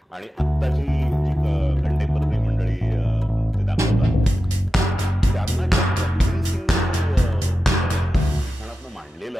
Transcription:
0.40 D2
0.88 D2
1.12 D2
1.36 D2
1.60 C#2
1.84 D2
2.09 D2
2.32 A1
2.81 A1
3.05 A1
3.29 A1
3.54 G1
3.78 A1, snare
3.90 high tom
4.02 A1, mid tom
4.14 floor tom
4.26 F#1, kick, closed hi-hat
4.51 closed hi-hat
4.75 F#1, kick, snare, clap, closed hi-hat
4.99 F#1, closed hi-hat
5.23 F#1, kick, closed hi-hat
5.47 E1, closed hi-hat
5.72 F#1, kick, snare, clap, closed hi-hat
5.96 F1, closed hi-hat
6.20 kick, closed hi-hat
6.45 closed hi-hat
6.69 F1, kick, snare, clap, closed hi-hat
6.93 F1, closed hi-hat
7.17 F1, kick, closed hi-hat
7.41 F1, closed hi-hat
7.66 F1, kick, snare, clap, closed hi-hat
7.89 F1, closed hi-hat
8.15 D2, kick, floor tom, open hi-hat

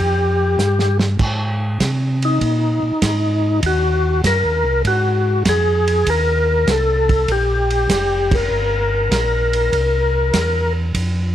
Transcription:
Already playing: G4
0.00 F2
0.58 G2, snare, hi-hat pedal
0.79 snare
0.99 snare
1.19 G#2, kick, crash
1.80 C3, kick, snare, hi-hat pedal, ride
2.22 D#4, ride
2.41 A#2, kick, ride
2.82 A#2
3.02 G#2, kick, snare, hi-hat pedal, ride
3.63 D#2 F#4, kick, ride
4.24 F#2 A#4, kick, snare, hi-hat pedal, ride
4.44 D#2
4.65 C2
4.85 G#2 F#4, kick, ride
5.45 F2 G#4, kick, snare, hi-hat pedal, ride
5.88 ride
6.07 D#2 A#4, kick, ride
6.67 C2 A4, kick, snare, hi-hat pedal, ride
7.09 kick, ride
7.28 A#1 G4, kick, ride
7.70 ride
7.89 F1, kick, snare, hi-hat pedal, ride
8.31 A#4, kick, ride
8.50 G1
9.11 A#1, kick, snare, hi-hat pedal, ride
9.53 ride
9.73 C2, kick, ride
10.33 E2, kick, snare, hi-hat pedal, ride
10.94 F2, kick, ride

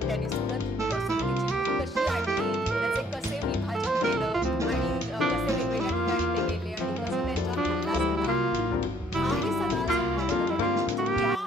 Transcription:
0.01 C2 E3 A3 D4 G4 C5, ride
0.19 kick
0.30 A1 D3 G3 C4 F4 A#4, hi-hat pedal, ride
0.49 ride
0.60 G1, ride
0.79 A4, snare
0.89 A#1 G4, hi-hat pedal, ride
1.08 E4, snare
1.19 C2 D3 G3 C4 F4 A#4, ride
1.36 ride
1.48 D2 G4, hi-hat pedal, ride
1.65 D3 G3 C4 F4 A#4, ride
1.78 E2
1.95 C5, muted upright bass stroke, snare
2.06 F2 A#4, hi-hat pedal, ride
2.17 snare
2.24 G4, snare, ride
2.36 G2 D3 G3 C4 F4 A#4, ride
2.41 A4
2.54 ride
2.66 A2, hi-hat pedal, ride
2.71 A#4
2.95 A#2, ride
3.04 G2
3.12 F2, ride
3.24 A2, snare, hi-hat pedal, ride
3.41 D3 G3 C4 F4 A#4, kick, ride
3.54 G2, ride
3.74 A4
3.83 F2 C5, hi-hat pedal, ride
3.94 snare
4.01 D3 G3 C4 F4 A#4, snare, ride
4.12 C2, ride
4.18 A4
4.22 A#1
4.33 G1 F4
4.42 D2 F3 C4, hi-hat pedal, high tom
4.59 D3 G3 A#3 C4 F4 A#4, snare
4.71 C2 F3 C4, kick, crash
4.82 A#1
4.89 G1, kick
5.01 A#1, hi-hat pedal, ride
5.19 C3 F3 A#3 D4 E4 A4
5.30 A1, ride
5.48 F3 C4, snare, ride
5.59 A#1, hi-hat pedal
5.70 snare
5.77 G3 E4, snare, ride
5.89 F2 A#3 F4, ride
6.07 snare
6.19 E2, hi-hat pedal, ride
6.36 E3 A3 D4 G4 C5, snare, ride
6.48 F2, ride
6.77 F#2 F3 C4, hi-hat pedal, ride
6.96 D3 A#3, ride
7.07 G2 F3, ride
7.11 C4
7.24 muted upright bass stroke, kick
7.35 F2 F3 A#3 E4 A4 D5, hi-hat pedal, ride
7.53 F3 D4, ride
7.65 E2, ride
7.82 E4, ride
7.87 G3
7.94 D2 E3 A3 D4 G4 C5, hi-hat pedal, ride
7.99 G3 E4
8.17 G3 E4
8.23 C2, ride
8.27 A#3 F4
8.52 A1, hi-hat pedal, ride
8.71 D3 G3 C4 F4 A#4, kick
8.82 G1, ride
9.00 kick
9.12 F1 G3 E4, hi-hat pedal, ride
9.23 snare
9.29 D3 F3 G3 C4 D4 F4 A#4, snare, ride
9.40 G1 G3 E4, ride
9.69 A#1 C3 F3 A#3 E4 A4, hi-hat pedal, ride
9.87 A#3 F4, kick, crash
9.99 C2
10.17 G3 E4, snare
10.29 F2 D3 G3 A#3 C4 F4 A4, hi-hat pedal, ride
10.47 G3 E4, ride
10.58 G2 D3 G3 A#3 C4 F4 A#4, ride
10.76 snare
10.87 A2 D3 G3 C4 F4 A#4, hi-hat pedal, ride
10.98 A3 F#4
11.06 A#3 G4, ride
11.16 A#2, ride

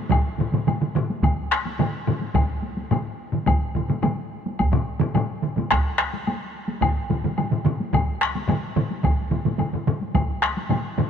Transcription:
0.10 taiko, taiko low-mid, taiko mid, taiko high, high woodblock
0.38 taiko low-mid, taiko mid, taiko high
0.52 taiko low-mid, taiko mid, taiko high
0.67 taiko low-mid, taiko mid, taiko high, high woodblock
0.81 taiko low-mid, taiko mid
0.95 taiko low-mid, taiko mid
1.10 taiko high
1.23 taiko, taiko low-mid, taiko mid, taiko high, high woodblock
1.51 taiko rim
1.65 taiko high
1.79 taiko low-mid, taiko mid, taiko high, high woodblock
2.07 taiko low-mid, taiko mid
2.21 taiko high
2.34 taiko, taiko low-mid, taiko mid, taiko high, high woodblock
2.63 taiko high
2.77 taiko high
2.91 taiko low-mid, taiko mid, taiko high, high woodblock
3.32 taiko low-mid, taiko mid
3.46 taiko, taiko low-mid, taiko mid, taiko high, high woodblock
3.75 taiko low-mid, taiko mid
3.88 taiko low-mid, taiko mid, taiko high
4.03 taiko low-mid, taiko mid, taiko high, high woodblock
4.46 taiko high
4.59 taiko, taiko high, high woodblock
4.72 taiko low-mid, taiko mid
5.00 taiko low-mid, taiko mid, taiko high
5.14 taiko low-mid, taiko mid, taiko high, high woodblock
5.43 taiko low-mid, taiko mid
5.56 taiko low-mid, taiko mid, taiko high
5.71 taiko rim, taiko, taiko high, high woodblock
5.98 taiko rim, high woodblock
6.14 taiko high
6.27 taiko high, high woodblock
6.68 taiko high
6.81 taiko, taiko low-mid, taiko mid, taiko high, high woodblock
7.10 taiko low-mid, taiko mid, taiko high
7.24 taiko low-mid, taiko mid, taiko high
7.37 taiko low-mid, taiko mid, taiko high, high woodblock
7.52 taiko low-mid, taiko mid
7.65 taiko low-mid, taiko mid
7.80 taiko high
7.93 taiko, taiko low-mid, taiko mid, taiko high, high woodblock
8.21 taiko rim
8.36 taiko high
8.48 taiko low-mid, taiko mid, taiko high, high woodblock
8.76 taiko low-mid, taiko mid
8.91 taiko high
9.03 taiko, taiko low-mid, taiko mid, taiko high, high woodblock
9.31 taiko low-mid, taiko mid, taiko high
9.45 taiko low-mid, taiko mid, taiko high
9.59 taiko low-mid, taiko mid, taiko high, high woodblock
9.73 taiko low-mid, taiko mid
9.87 taiko low-mid, taiko mid
10.01 taiko high
10.15 taiko, taiko low-mid, taiko mid, taiko high, high woodblock
10.42 taiko rim
10.57 taiko high
10.69 taiko low-mid, taiko mid, taiko high, high woodblock
10.98 taiko low-mid, taiko mid

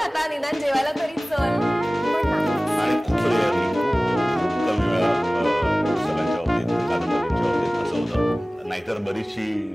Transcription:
0.52 snare
0.75 snare
0.96 snare
1.17 snare
1.38 A#1 D4 F4, kick
1.57 A#3 G#4, snare
1.62 D4 F4
1.80 G1 A#4, snare
1.85 F4
1.93 snare
2.01 A#3 D4 B4, snare
2.06 G#4
2.23 G#1 D#4 A#4, kick
2.44 B3 D#4 F4 G#4, snare
2.56 D#4 F#4, snare
2.65 A1 D#4 G#4, snare
2.78 snare
2.86 B3 D#4, snare
3.07 A#1, kick
3.11 D4 F4
3.27 A#3, snare
3.31 D4 F4 G#4
3.41 snare
3.50 F#2 F4 A#4, snare
3.63 snare
3.70 A#3 D4 G#4, snare
3.75 B4
3.92 B1 A#4, kick
3.96 F#4
4.07 snare
4.11 B3 D#4
4.16 F4 G#4, snare
4.27 snare
4.34 F2 D#4 F#4, snare
4.49 snare
4.55 B3 D#4, snare
4.70 snare
4.77 A#1 F4, kick
4.82 D4
4.98 A#3 D4 F4 G#4, snare
5.13 snare
5.20 F2 F4 A#4, snare
5.33 snare
5.39 A#3 D4, snare
5.44 G#4 B4
5.61 G#1 D#4 A#4, kick
5.82 B3 D#4 G#4, snare
5.88 F4 G#4
5.93 F4 F#4, snare
5.99 D#4
6.04 D#2 D#4 G#4, snare
6.16 snare
6.24 B3 D#4, snare
6.46 A#1 D4 F4, kick
6.67 A#3 D4 F4 G#4, snare
6.78 snare
6.88 F2 F4 A#4, snare
7.00 D#4 F#4, snare
7.07 A#3 D4 G#4, snare
7.13 F4
7.23 G#4 B4
7.29 A#1 F4 A#4, kick
7.42 snare
7.50 F1 A#3 D4, snare
7.64 snare
7.72 G#1, snare
7.84 snare
7.93 A#1 A#3 D4, snare
8.05 snare
8.13 A#1 A#3 D4 D5, kick

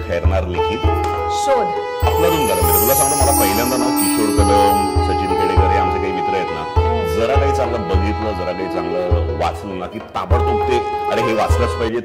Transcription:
Already playing: A4 B4 D5 E5
0.10 tombak ka
0.24 tombak dum
0.54 A4, tombak tek
0.70 tombak ka
0.83 G#4, tombak dum
1.14 tombak tek
1.28 tombak ka
1.43 tombak ka
1.72 B4
2.02 A4, tombak dum
2.11 A4 B4
2.19 A4
2.27 A4
2.33 A4, tombak ka
2.42 A4
2.47 A4, tombak ka
2.62 G#4, tombak dum
2.91 tombak tek
3.06 tombak ka
3.20 E4, tombak dum
3.28 D4
3.35 E4
3.51 tombak tek
3.65 tombak ka
3.73 D4
3.80 E4, tombak ka
4.38 G#4, tombak dum
4.47 A4
4.53 G#4
4.68 tombak ka
4.82 tombak ka
4.96 G#4, tombak dum
5.26 A4, tombak tek
5.42 tombak ka
5.49 A4
5.57 G#4, tombak dum
5.88 tombak tek
6.03 tombak ka
6.17 tombak ka
6.47 B4
6.76 A4, tombak dum
6.86 B4
6.91 A4
7.07 tombak ka
7.22 tombak ka
7.33 G#4, tombak dum
7.64 E4, tombak tek
7.79 tombak ka
7.94 tombak dum
8.07 tombak ka
8.22 tombak tek
8.37 tombak ka
8.52 tombak ka
8.68 tombak ka
9.11 tombak dum
9.41 tombak ka
9.55 tombak ka
9.71 tombak tek
9.85 tombak ka
10.00 tombak tek
10.15 tombak ka
10.31 G#4, tombak dum
10.40 G#4
10.47 G#4, tombak ka
10.54 G#4
10.61 G#4, tombak tek
10.68 G#4
10.76 G#4, tombak ka
10.85 G#4
10.91 G#4, tombak ka
11.02 G#4
11.06 G#4, tombak ka
11.20 C5
11.49 B4, tombak dum

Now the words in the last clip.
खैरनार लिखित. शोध. अफलातून कादंबरी तुला सांगतो मला पहिल्यांदा ना किशोर कदम सचिन खेडेकर हे आमचे काही मित्र आहेत ना जरा काही चांगलं बघितलं जरा काही चांगलं वाचलं ना की ताबडतोब ते अरे हे वाचलंच पाहिजे